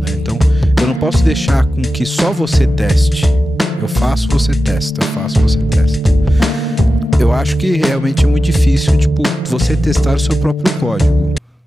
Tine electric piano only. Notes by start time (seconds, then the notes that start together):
Already playing: D3 F3
0.06 D3
0.43 D3
0.77 A#3
1.14 F3
1.48 D3
1.84 D3
2.19 E3
2.53 D3
2.90 D3
3.24 D3
3.61 F3
3.95 A3
4.30 D3
4.67 D3
5.02 A3
5.39 D3
5.69 D3
6.08 D3
6.40 A#3
6.75 A3
7.12 D3
7.49 D3
7.82 E3
8.19 D3
8.56 D3
8.90 D3
9.26 F3
9.61 E3
9.95 D3
10.30 D3
10.66 F3
11.02 D3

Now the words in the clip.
Né? Então, eu não posso deixar com que só você teste. Eu faço, você testa. Eu faço, você testa. Eu acho que realmente é muito difícil, tipo, você testar o seu próprio código